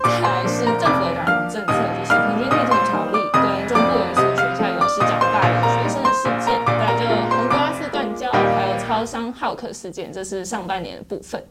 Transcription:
X:1
M:2/4
L:1/16
Q:1/4=72
K:Eb
V:1 name="Upright piano"
[dd'] [cc']2 [Bb] [dd']2 [ff']2 | [ee']2 [ff']2 [ee'] [cc']2 [dd'] | [ee']2 [dd']2 [ee'] [ff']2 [dd'] | [ee'] [cc']2 [Bb]2 [cc']2 [Bb] |
[dd'] [Bb]2 [cc'] [dd']4 | [E,,B,,G,B,EGe']2 z6 |]
V:2 name="Upright piano" clef=bass
[B,,,B,,]2 [F,B,D]2 [F,,,F,,]2 [F,B,D]2 | [E,,,E,,]2 [G,B,E]2 [B,,,B,,]2 [G,B,E]2 | [F,,,F,,]2 [F,=A,C]2 [C,,C,]2 [F,A,C]2 | [B,,,B,,]2 [B,,,B,,]2 [G,B,E]2 [B,,,B,,]2 |
[B,,,B,,]2 [A,B,F]2 [F,,,F,,]2 [A,B,F]2 | z8 |]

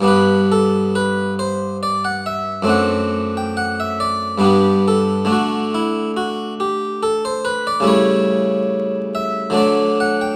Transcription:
X:1
M:3/4
L:1/16
Q:1/4=70
K:G
V:1 name="Harpsichord"
B2 A2 B2 c2 d f e2 | f3 g f e d2 G2 A2 | F2 E2 F2 G2 A c B d | ^c6 e2 d2 f g |]
V:2 name="Harpsichord"
[G,,G,B,D]12 | [F,,A,CD]8 [G,,G,B,D]4 | [D,A,D]12 | [^C,G,A,E]8 [D,F,A,D]4 |]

